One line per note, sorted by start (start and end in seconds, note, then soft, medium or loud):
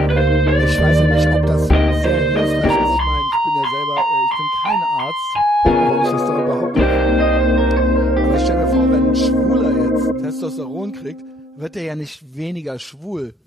0.00 0.74 D2 medium
0.00 2.60 A#3 medium
0.00 2.60 D#4 medium
0.00 2.60 C5 medium
0.10 0.16 B4 medium
0.14 0.38 D#4 medium
0.14 0.39 G4 soft
0.14 0.39 A#4 medium
0.14 0.48 C5 loud
0.14 0.39 F5 medium
0.46 0.69 D#4 medium
0.46 0.70 G4 medium
0.46 0.70 A#4 medium
0.46 0.70 C5 medium
0.46 1.36 D5 loud
0.78 1.68 D#2 medium
0.78 1.02 D#4 soft
0.78 1.02 G4 medium
0.78 1.02 A#4 soft
0.78 1.02 D5 medium
1.10 1.32 D#4 medium
1.10 1.32 G4 medium
1.10 1.32 A#4 medium
1.10 1.33 F5 medium
1.43 1.64 D#4 medium
1.43 1.64 G4 medium
1.43 1.64 A#4 medium
1.43 1.65 D5 medium
1.70 2.61 D2 medium
1.70 1.90 C3 medium
1.70 1.89 A#3 medium
1.70 1.89 D#4 medium
1.70 1.95 D#4 medium
1.70 1.89 G4 medium
1.70 1.95 G4 medium
1.70 1.95 A#4 soft
1.70 1.95 D#5 medium
1.75 2.01 D#5 loud
2.04 2.26 D#4 soft
2.04 2.27 G4 soft
2.04 2.26 A#4 soft
2.04 2.35 C5 loud
2.04 2.26 D5 medium
2.36 2.58 D#4 medium
2.36 2.58 G4 soft
2.36 2.58 A#4 soft
2.36 2.58 D5 medium
2.36 2.64 D#5 medium
2.64 3.13 C2 medium
2.64 2.83 C3 medium
2.64 2.83 A#3 medium
2.64 2.96 B3 medium
2.64 2.83 D#4 medium
2.64 2.89 D#4 medium
2.64 2.96 E4 medium
2.64 2.83 G4 medium
2.64 2.89 G4 medium
2.64 2.89 A#4 medium
2.64 2.96 C#5 medium
2.64 2.89 D5 medium
2.70 2.98 A#5 medium
3.00 3.29 C6 medium
3.33 3.62 A#5 medium
3.64 3.94 C6 medium
3.98 4.28 A#5 loud
4.32 4.62 C6 medium
4.66 4.96 A#5 medium
5.00 5.31 C6 medium
5.36 6.03 G#5 medium
5.65 6.74 C#3 medium
5.65 5.88 C#3 medium
5.65 6.76 B3 medium
5.65 5.88 B3 medium
5.65 6.76 F4 medium
5.65 5.93 F4 medium
5.65 5.87 F4 medium
5.65 5.93 G#4 medium
5.65 5.88 G#4 medium
5.65 6.01 A#4 medium
5.65 5.93 B4 medium
5.65 6.76 C#5 medium
5.65 5.94 D#5 medium
6.02 6.30 F4 medium
6.02 6.30 G#4 medium
6.02 6.40 G#4 medium
6.02 6.31 B4 medium
6.02 6.31 D#5 medium
6.38 6.67 F4 medium
6.38 6.67 G#4 medium
6.38 6.68 B4 medium
6.38 6.67 D#5 medium
6.74 10.11 C2 medium
6.74 10.26 C3 medium
6.74 10.11 A#3 medium
6.74 10.08 D#4 medium
6.74 10.11 D#4 medium
6.74 10.10 G4 medium
6.74 10.11 A#4 medium
6.74 10.11 C5 medium
6.78 10.28 A#3 medium
6.78 10.31 D#4 medium
6.78 10.15 C5 medium
6.78 10.13 D5 medium
6.83 10.33 G4 medium
7.20 7.37 D#5 medium
7.37 7.55 C5 medium
7.58 7.76 A#4 medium
7.76 7.95 C5 medium
7.95 8.13 A#4 medium
8.17 8.33 G4 medium
8.34 8.70 F4 medium
8.73 12.07 C4 medium